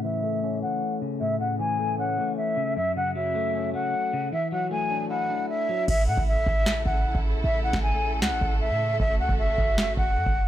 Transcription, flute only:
0.04 E5
0.62 F#5
1.20 E5
1.40 F#5
1.59 G#5
1.99 F#5
2.37 E5
2.77 E5
2.96 F#5
3.15 E5
3.74 F#5
4.33 E5
4.52 F#5
4.71 G#5
5.10 F#5
5.49 E5
5.88 E5
6.08 F#5
6.27 E5
6.85 F#5
7.44 E5
7.63 F#5
7.83 G#5
8.22 F#5
8.61 E5
9.00 E5
9.20 F#5
9.38 E5
9.97 F#5

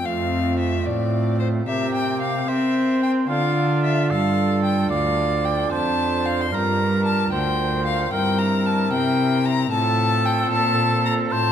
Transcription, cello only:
0.05 F2
0.86 A2
1.68 C3
2.49 C4
3.29 D3
4.11 G2
4.92 D2
5.72 F2
6.52 G2
7.32 D2
8.13 G2
8.93 C3
9.71 A2
10.52 A#2
11.32 A2

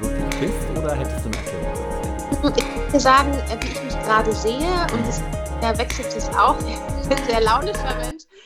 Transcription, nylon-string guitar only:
0.04 C#4
0.48 A#4
0.76 D#5
1.05 D#5
1.46 C#5
1.75 A#4
2.03 D#4
2.32 C#4
2.76 A#4
3.05 D#5
3.34 D#5
3.75 C#5
4.04 A#4
4.32 D#4
4.60 C#4
5.05 A#4
5.33 D#5
5.62 D#5
6.03 C#5
6.32 A#4
6.60 D#4
6.89 C#4
7.33 A#4
7.62 D#5
7.91 D#5

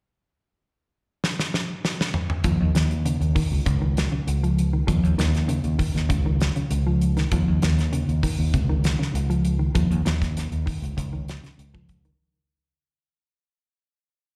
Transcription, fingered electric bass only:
2.44 D#2
2.60 D#2
2.75 D#2
3.21 D#2
3.52 C#2
3.66 C#2
4.12 muted fingered electric bass stroke
4.27 C#2
4.88 D#2
5.03 D#2
5.18 D#2
5.64 D#2
5.95 D#2
6.10 C#2
6.56 muted fingered electric bass stroke
6.71 C#2
7.32 D#2
7.48 D#2
7.63 D#2
8.09 D#2
8.39 D#2
8.54 C#2
9.00 muted fingered electric bass stroke
9.14 C#2
9.75 D#2
9.91 D#2
10.05 D#2
10.52 D#2
10.82 C#2
10.98 C#2
11.44 muted fingered electric bass stroke
11.58 C#2

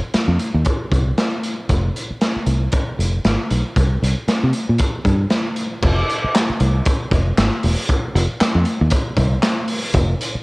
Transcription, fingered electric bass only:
0.15 muted fingered electric bass stroke
0.28 F2
0.54 D#2
0.92 C2
1.70 F1
2.11 muted fingered electric bass stroke
2.36 muted fingered electric bass stroke
2.47 C2
2.99 F1
3.25 G#1
3.51 B1
3.77 C2
4.03 C2
4.28 muted fingered electric bass stroke
4.43 C3
4.69 A#2
5.05 G2
5.83 F1
6.24 muted fingered electric bass stroke
6.50 muted fingered electric bass stroke
6.60 C2
7.12 F1
7.38 G#1
7.64 E1
8.15 F1
8.41 muted fingered electric bass stroke
8.55 F2
8.81 D#2
9.17 C2
9.94 F1
10.35 muted fingered electric bass stroke

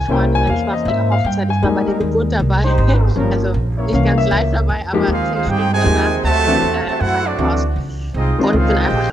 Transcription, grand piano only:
0.09 A#3 C#4 E4 G5
0.35 G#5
0.50 F5
0.73 D#5
0.88 E5
1.12 F5
1.26 G5
1.50 G#5
1.63 G3 G#3 A#3 D#4
3.16 F3 A#3 C#4
3.92 E3 A#3 C#4 F5
4.18 E5
4.93 F3 G#3 A#3 D#4 G4
5.84 F3 G#3 A#3 D#4 G4
6.47 E3 A3 C4 D4 F#4
7.38 E3 A3 C4 D4 F#4
8.38 D#3 G#3 C4 C#4 F4

